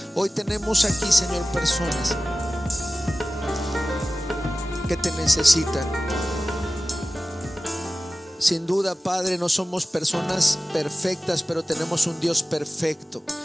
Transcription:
0.48 A#1 C#3 G#3 A#3, kick, cabasa
0.63 F4
0.76 cabasa
0.89 D#5, kick, low conga, cabasa
1.02 F4, cross-stick, cabasa
1.29 G4, cabasa
1.45 cabasa
1.56 A#4, cabasa
1.71 C5
1.84 cabasa
1.99 cabasa
2.11 F4, cross-stick, cabasa
2.26 F4
2.39 C#2, cabasa
2.53 F4, cabasa
2.66 C#3 D#4 F4, kick, cabasa
2.80 F4
2.94 cabasa
3.08 D#5, kick, low conga, cabasa
3.20 F4, cross-stick, cabasa
3.47 G4, cabasa
3.63 cabasa
3.75 A#4, cabasa
3.89 C5
4.02 G#1, kick, cabasa
4.18 cabasa
4.29 F4, cross-stick, cabasa
4.44 F4, low conga
4.58 cabasa
4.72 F4, cabasa
4.84 D#2 D#3 G#3 A#3, kick, cabasa
4.99 F4
5.13 cabasa
5.26 D#5, kick, low conga, cabasa
5.39 F4, cross-stick, cabasa
5.66 G4, cabasa
5.81 C#2, cabasa
5.94 A#4, cabasa
6.08 C5
6.22 cabasa
6.37 cabasa
6.48 F4, cross-stick, cabasa
6.62 F4, udu
6.76 cabasa
6.91 F4, cabasa
7.02 F2 F3 C4 G4, kick, cabasa
7.18 F4
7.30 cabasa
7.44 D#5, kick, low conga, cabasa
7.57 F4, cross-stick, cabasa
7.85 G4, cabasa
8.00 cabasa
8.12 A#4, cabasa
8.27 C5
8.39 C2, kick, cabasa
8.54 cabasa
8.66 C5, cross-stick, cabasa
8.81 C5, low conga
8.93 F4, cabasa
9.08 A#4, cabasa

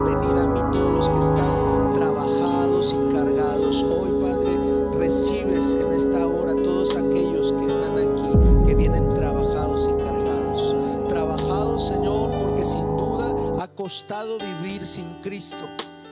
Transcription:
Already playing: G#1 D#2 C#4 G#4 B4
1.92 G#1 D#2
8.34 impact

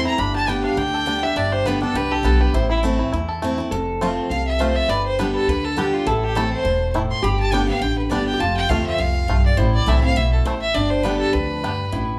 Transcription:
Already playing: E2 E3 A3 C4 E4 A4
0.05 E4 A#5
0.18 G1 G2 D4 B5
0.35 G4 A5
0.47 D3 G3 B3 G4 G5
0.64 D4 F5
0.77 D2 D3 G4 G5
0.94 A4
1.06 D3 G3 B3 D4 G4
1.23 G4 E5
1.36 G1 G2 D4 D5
1.52 G4 C5
1.66 D3 G3 B3 G4 B4
1.81 B3 D4 G4 A4
1.94 C2 D3 G4 B4
2.11 G4 A4
2.23 B1 D3 G3 B3 G4 A4
2.40 G4 B4
2.54 A1 A2 E4 C5
2.70 E4
2.83 E3 A3 C4 E4
2.99 E4
3.12 E2 E4
3.29 A4
3.42 E3 A3 C4 E4
3.58 C4 E4
3.71 F1 F2 A4
4.01 F3 A3 C4 F4
4.30 C2 C3 F5
4.47 E5
4.59 F3 A3 C4 F4 C5
4.75 E5
4.88 G1 G2 B4 D5
5.05 C5
5.19 D3 G3 B3 D4 G4 B4
5.35 A4
5.47 D2 D3 B4
5.65 A4
5.76 D3 G3 B3 D4 G4
5.93 F4
6.06 A1 A2 E4 A4
6.24 G4
6.35 E3 A3 C4 E4 A4
6.53 C5
6.65 E1 B2
6.94 A2 A3 E4
7.11 C6
7.22 G1 G2 G4 B5
7.39 A5
7.52 D3 G3 B3 D4 G4 G5
7.67 B3 G4 F5
7.81 A1 D3 G5
7.98 B4
8.10 G1 D3 G3 B3 D4 G4 D5
8.27 G5
8.34 G4
8.39 F1 F2 F4 A5
8.56 G5
8.69 D2 F3 A3 C4 F4 F5
8.86 E5
8.98 C2 F2 F5
9.28 B1 G2 A3 F4
9.46 D5
9.57 A1 A2 E4 C5
9.74 D5
9.86 C2 E3 A3 C4 E4 E5
10.02 C4 E4 F5
10.16 B1 B2 E5
10.32 A4
10.45 A1 A2 A3 E4 C5
10.61 E5
10.74 G1 G2 D4 D5
10.90 C5
11.03 D3 G3 B3 D4 G4 B4
11.19 A4
11.33 D2 F2 B4
11.64 G2 B3 D4 G4
11.92 A1 A2 E4

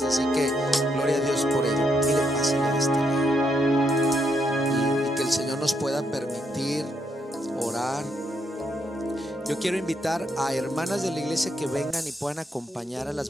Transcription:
Already playing: C4 F4 G#4 D#5
0.49 C#3
1.04 C#4
1.11 E4
1.98 G#5
5.32 G#3 G#4
5.72 A#4
6.02 A#4
6.13 D#5
6.19 C5
6.95 D5
7.36 D#4
7.75 C5
8.16 A#4
8.57 G#4
10.18 C3 A#4
10.23 C5
10.31 A#4
10.36 C4
10.56 D#4 C5
10.97 F5
11.58 C5
11.76 D#5

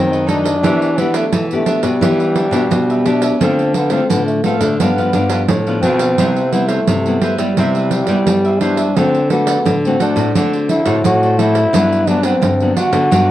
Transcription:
Already playing: F#2 D#3 F#3 A3 C4 D#4
0.11 A4 B4 D#5, pandeiro
0.26 F#3 A3 D4 D#4 A4 B4 D#5, pandeiro
0.31 D#4
0.43 A4 B4 D#5, pandeiro
0.62 E3 B3 D4 G4 B4 E5, pandeiro
0.82 pandeiro
0.96 B3 D4 G4 B4 E5, pandeiro
1.00 G4
1.13 A3 D4 G4 B4 E5, pandeiro
1.33 B2 E3, pandeiro
1.51 A3 B3 D4 G4, pandeiro
1.66 D4 G4 B4 E5, pandeiro
1.83 B2 G3 B3 D4 G4 B4 E5, pandeiro
2.01 E3 B3 D4 G4 B4 E5, pandeiro
2.20 G4 B4 E5, pandeiro
2.36 D4 G4 B4 E5, pandeiro
2.51 B2 B3 D4 G4 B4 E5, pandeiro
2.71 B2, pandeiro
2.90 G4 B4 E5, pandeiro
3.05 B3 D4 G4 B4 E5, pandeiro
3.22 G4 B4 E5, pandeiro
3.40 D3 A3 C4 D4 F4 A4 C5, pandeiro
3.44 F5
3.59 pandeiro
3.74 B3 D4 A4 C5 F5, pandeiro
3.90 A3 C4 D4 F4 A4 C5 F5, pandeiro
4.10 A2 D3 A3 B3 C4 F4, pandeiro
4.26 A3, pandeiro
4.43 A3 B3 C4 D4 F4 A4 C5 F5, pandeiro
4.59 D3 A3 C5 F5, pandeiro
4.64 A4
4.78 G2 F3 B3 D4 G4 B4, pandeiro
4.82 F5
4.98 F3 B3 D4 G4 B4 F5, pandeiro
5.13 G2 F3 B3 D4 G4 B4 F5, pandeiro
5.30 D4 G4 B4 F5, pandeiro
5.49 A2 D3, pandeiro
5.67 F3 B3 D4 G4 B4 F5, pandeiro
5.82 B2 C4 D4 G4 B4 F5, pandeiro
5.99 G4 B4 F5, pandeiro
6.18 C3 G3 B3 E4 G4 B4 C5 E5, pandeiro
6.36 pandeiro
6.52 G3 B3 E4 G4 B4 C5 E5, pandeiro
6.68 A3 G4 B4 C5 E5, pandeiro
6.87 G2 C3, pandeiro
7.06 G3 B3 E4, pandeiro
7.21 G4 B4 C5 E5, pandeiro
7.38 G3 B3 E4 B4 C5 E5, pandeiro
7.57 C3 G3 B3 E4 G4 B4 C5 E5, pandeiro
7.75 B4 C5 E5, pandeiro
7.91 G4 B4 C5 E5, pandeiro
8.07 G3 B3 E4 G4 B4 C5 E5, pandeiro
8.27 G2 G3, pandeiro
8.45 B4 C5 E5, pandeiro
8.60 G3 B3 D4 E4 G4 B4 C5 E5, pandeiro
8.78 B4 C5 E5, pandeiro
8.96 D3 A3 C4 F#4 A4 C5 D5, pandeiro
9.15 pandeiro
9.30 A3 B3 F#4 A4 C5 D5, pandeiro
9.47 F#4 A4 C5 D5, pandeiro
9.65 A2 D3, pandeiro
9.85 A3 C4 F#4, pandeiro
10.00 D4 F#4 A4 C5 D5, pandeiro
10.16 A2 A3 C4 F#4 A4 C5 D5, pandeiro
10.35 D3 A3 C4 F#4 A4 C5 D5, pandeiro
10.53 A4 C5 D5, pandeiro
10.69 E4 F#4 A4 C5 D5, pandeiro
10.86 A2 A3 C4 F#4 A4 C5 D5, pandeiro
11.04 A2 F#4, pandeiro
11.23 A4 C5 D5, pandeiro
11.39 A3 C4 E4 F#4 A4 C5 D5, pandeiro
11.54 A4 C5 D5, pandeiro
11.73 G2 F#3 B3 D4 G4 B4 F#5, pandeiro
11.92 pandeiro
12.07 F#3 B3 D4 G4 B4 F#5, pandeiro
12.23 C4 D4 G4 B4 F#5, pandeiro
12.42 G2 D3, pandeiro
12.61 F#3 B3 D4, pandeiro
12.76 D4 F#4 G4 B4 F#5, pandeiro
12.92 D3 F#3 B3 D4 G4 B4 F#5, pandeiro
13.11 G2 F#3 B3 D4 G4 B4 F#5, pandeiro

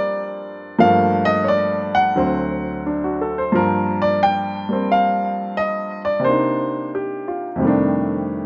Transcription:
Already playing: G2 F3 G3 A#3 C4 D5
0.78 G2 F3 A3 A#3 F5
1.25 D#5
1.44 C#5
1.48 D5
1.95 F#5
2.15 D2 D3 F#3 C4
2.86 D4
3.04 F#4
3.21 A4
3.38 C5
3.52 G2 F3 A#4
3.57 A#3
4.02 D5
4.23 G5
4.69 G3 A#3 C4
4.92 F5
5.57 D#5
6.05 D5
6.20 C3
6.24 A#3 C5
6.28 D4 D#4
6.95 G4
7.28 F4
7.56 F2 C3
7.60 D#3 G3
7.65 A3 D4

